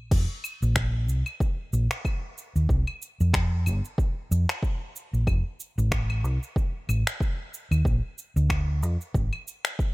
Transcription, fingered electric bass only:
0.12 0.25 F1 medium
0.62 1.09 A#1 loud
1.09 1.22 C2 medium
1.73 1.86 A#1 medium
2.56 2.66 D#2 medium
2.69 2.83 C2 loud
3.20 3.68 F2 medium
3.67 3.80 G1 loud
4.31 4.44 F2 medium
5.13 5.24 A#1 medium
5.27 5.41 F1 loud
5.78 6.24 A1 loud
6.24 6.37 C2 medium
6.89 7.02 A1 loud
7.71 7.82 D#2 medium
7.85 7.99 A#1 loud
8.36 8.83 D2 loud
8.83 8.96 F2 medium
9.15 9.28 G#1 medium

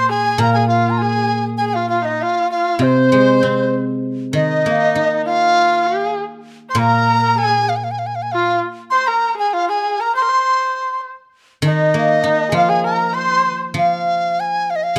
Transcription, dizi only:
0.10 0.41 G#5 medium
0.39 0.53 A#5 medium
0.54 0.68 G#5 medium
0.69 0.92 F5 medium
0.90 0.99 A#5 medium
0.98 1.44 G#5 medium
1.57 1.68 G#5 medium
1.69 1.75 G#5 medium
1.74 1.89 F5 medium
1.89 2.07 F5 medium
2.05 2.23 D#5 medium
2.22 2.51 F5 medium
2.51 2.84 F5 medium
2.82 3.74 C5 medium
4.35 5.22 D#5 medium
5.26 6.12 F5 loud
6.70 6.80 C6 medium
6.79 7.40 A#5 loud
7.38 7.70 G#5 medium
7.69 7.78 F5 medium
7.76 7.85 G#5 medium
7.84 7.93 F5 medium
7.91 8.00 G#5 medium
7.99 8.08 F5 medium
8.07 8.17 G#5 medium
8.15 8.24 F5 medium
8.22 8.33 G#5 medium
8.32 8.60 F5 medium
8.90 9.08 C6 medium
9.07 9.37 A#5 medium
9.39 9.50 G#5 medium
9.50 9.68 F5 medium
9.50 9.55 G#5 medium
9.69 10.03 G#5 medium
10.01 10.15 A#5 medium
10.16 11.01 C6 medium
11.67 12.56 D#5 medium
12.54 12.71 F5 medium
12.70 12.84 G#5 medium
12.85 13.16 A#5 medium
13.15 13.61 C6 medium
13.78 14.42 F5 medium
14.40 14.72 G#5 medium
14.70 14.77 F5 medium
14.76 14.85 D#5 medium
14.83 14.99 F5 medium

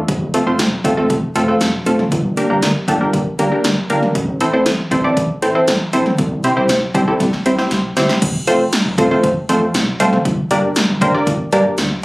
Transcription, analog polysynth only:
0.34 0.43 A3 medium
0.34 0.43 C4 medium
0.34 0.43 F4 medium
0.34 0.43 A4 medium
0.47 0.64 A3 medium
0.47 0.64 C4 medium
0.47 0.64 F4 medium
0.47 0.64 C5 medium
0.85 0.94 A3 medium
0.85 0.94 C4 medium
0.85 0.94 F4 medium
0.85 0.94 A4 loud
0.97 1.15 A3 medium
0.97 1.15 C4 medium
0.97 1.15 F4 medium
0.97 1.15 A4 medium
1.35 1.44 A3 medium
1.35 1.44 C4 medium
1.35 1.44 F4 medium
1.35 1.44 A4 loud
1.48 1.66 A3 medium
1.48 1.66 C4 medium
1.48 1.66 F4 medium
1.48 1.66 A4 medium
1.86 2.04 A3 medium
1.86 2.04 C4 medium
1.86 2.04 F4 medium
1.86 2.04 A4 loud
2.37 2.46 A#3 medium
2.37 2.46 D4 medium
2.37 2.46 G4 medium
2.37 2.46 A#4 medium
2.50 2.68 A#3 medium
2.50 2.68 D4 medium
2.50 2.68 G4 medium
2.50 2.68 A#4 medium
2.88 2.97 A#3 medium
2.88 2.97 D4 medium
2.88 2.97 G4 medium
2.88 2.97 A4 loud
3.01 3.18 A#3 medium
3.01 3.18 D4 medium
3.01 3.18 G4 medium
3.01 3.18 A#4 medium
3.39 3.48 A#3 medium
3.39 3.48 D4 medium
3.39 3.48 G4 medium
3.39 3.48 A#4 medium
3.52 3.69 A#3 medium
3.52 3.69 D4 medium
3.52 3.69 G4 medium
3.52 3.69 A#4 medium
3.90 4.07 A#3 medium
3.90 4.07 D4 medium
3.90 4.07 G4 medium
3.90 4.07 A#4 loud
4.41 4.50 C4 medium
4.41 4.50 E4 medium
4.41 4.49 A4 medium
4.41 4.50 C5 medium
4.53 4.71 C4 medium
4.53 4.71 E4 medium
4.53 4.71 A4 medium
4.53 4.71 C5 medium
4.91 5.00 C4 medium
4.91 5.00 E4 medium
4.91 5.00 A4 medium
4.91 5.00 C5 loud
5.04 5.22 C4 medium
5.04 5.22 E4 medium
5.04 5.22 A4 medium
5.04 5.22 D5 medium
5.42 5.51 C4 medium
5.42 5.51 E4 medium
5.42 5.51 A4 medium
5.42 5.51 C5 loud
5.55 5.73 C4 medium
5.55 5.73 E4 medium
5.55 5.73 A4 medium
5.55 5.73 C5 medium
5.93 6.11 C4 medium
5.93 6.11 E4 medium
5.93 6.11 A4 medium
5.93 6.11 C5 loud
6.44 6.53 C4 medium
6.44 6.53 E4 medium
6.44 6.53 G4 medium
6.44 6.53 C5 medium
6.57 6.74 C4 medium
6.57 6.74 E4 medium
6.57 6.74 G4 medium
6.57 6.74 C5 medium
6.95 7.04 C4 medium
6.95 7.04 E4 medium
6.95 7.04 G4 medium
6.95 7.04 C5 loud
7.08 7.25 C4 medium
7.08 7.25 E4 medium
7.08 7.25 G4 medium
7.08 7.25 A4 medium
7.46 7.55 C4 medium
7.46 7.55 E4 medium
7.46 7.55 G4 medium
7.46 7.55 C5 medium
7.58 7.76 C4 medium
7.58 7.76 E4 medium
7.58 7.76 G4 medium
7.58 7.76 C5 medium
7.97 8.14 C4 medium
7.97 8.14 E4 medium
7.97 8.14 G4 medium
7.97 8.14 C5 loud
8.47 8.65 A3 medium
8.47 8.65 C4 medium
8.47 8.65 F4 medium
8.47 8.65 A4 medium
8.47 8.65 C5 loud
8.98 9.07 A3 medium
8.98 9.07 C4 medium
8.98 9.07 F4 medium
8.98 9.07 A4 medium
8.98 9.07 C5 loud
9.11 9.29 A3 medium
9.11 9.29 C4 medium
9.11 9.29 F4 medium
9.11 9.29 A4 medium
9.11 9.29 C5 medium
9.49 9.67 A3 medium
9.49 9.67 C4 medium
9.49 9.67 F4 medium
9.49 9.67 A4 medium
9.49 9.67 C5 loud
10.00 10.18 A3 loud
10.00 10.18 C4 medium
10.00 10.18 F4 medium
10.00 10.18 A4 medium
10.00 10.18 C5 loud
10.51 10.68 A#3 medium
10.51 10.68 D4 medium
10.51 10.68 G4 medium
10.51 10.68 A#4 medium
10.51 10.68 D5 loud
11.02 11.11 A#3 medium
11.02 11.11 D4 medium
11.02 11.11 G4 medium
11.02 11.10 A#4 medium
11.02 11.10 C5 loud
11.14 11.32 A#3 medium
11.14 11.32 D4 medium
11.14 11.32 G4 medium
11.14 11.32 A#4 medium
11.14 11.32 D5 medium
11.53 11.70 A#3 medium
11.53 11.70 D4 medium
11.53 11.70 G4 medium
11.53 11.70 A#4 medium
11.53 11.70 D5 loud

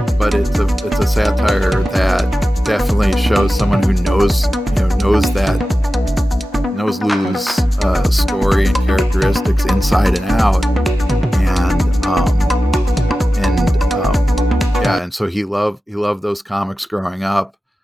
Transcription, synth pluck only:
0.22 0.28 D4 medium
0.31 0.37 B3 medium
0.55 0.63 D4 medium
0.68 0.72 B3 medium
0.92 0.98 D4 medium
1.02 1.07 B3 medium
1.25 1.33 D4 medium
1.39 1.43 B3 medium
1.62 1.68 D4 medium
1.72 1.77 B3 medium
1.95 2.04 D4 medium
2.09 2.13 B3 medium
2.32 2.38 D4 medium
2.42 2.48 B3 medium
2.66 2.74 D4 medium
2.79 2.83 B3 medium
3.03 3.09 D4 medium
3.13 3.18 B3 medium
3.36 3.44 D4 medium
3.50 3.54 B3 medium
3.73 3.79 D4 medium
3.83 3.88 B3 medium
4.06 4.15 D4 medium
4.20 4.24 B3 medium
4.43 4.49 D4 medium
4.53 4.59 B3 medium
4.77 4.85 D4 medium
4.90 4.94 B3 medium
5.14 5.20 D4 medium
5.24 5.29 B3 medium
5.47 5.55 D4 medium
5.61 5.65 B3 medium
5.84 5.90 D4 medium
5.94 5.99 B3 medium
6.17 6.26 D4 medium
6.31 6.35 B3 medium
6.54 6.60 D4 medium
6.64 6.70 B3 medium
6.88 6.91 B3 medium
7.01 7.05 B3 medium
7.25 7.29 F#3 medium
7.35 7.38 B3 medium
7.58 7.63 B3 medium
7.81 7.90 D4 medium
7.95 7.99 B3 medium
8.18 8.24 D4 medium
8.28 8.34 B3 medium
8.52 8.60 D4 medium
8.65 8.69 B3 medium
8.89 8.95 D4 medium
8.99 9.04 B3 medium
9.22 9.30 D4 medium
9.36 9.40 B3 medium
9.59 9.65 D4 medium
9.69 9.74 B3 medium
9.92 10.01 D4 medium
10.06 10.10 B3 medium
10.29 10.35 D4 medium
10.39 10.45 B3 medium
10.63 10.71 D4 medium
10.76 10.80 B3 medium
11.00 11.06 D4 medium
11.10 11.15 B3 medium
11.33 11.41 D4 medium
11.47 11.51 B3 medium
11.70 11.76 D4 medium
11.80 11.85 B3 medium
12.03 12.11 D4 medium
12.17 12.21 B3 medium
12.40 12.46 D4 medium
12.50 12.56 B3 medium
12.74 12.82 D4 medium
12.87 12.91 B3 medium
13.11 13.17 D4 medium
13.20 13.26 B3 medium
13.44 13.52 D4 medium
13.58 13.61 B3 medium
13.81 13.87 D4 medium
13.91 13.96 B3 medium
14.14 14.22 D4 medium
14.28 14.32 B3 medium
14.51 14.57 B3 medium
14.61 14.67 B3 medium
14.75 14.79 B3 loud
14.85 14.90 D4 medium

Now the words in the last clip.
but it's a it's a satire that definitely shows someone who knows you know knows that knows Lulu's uh, story and characteristics inside and out, and um, and um, yeah, and so he loved he loved those comics growing up,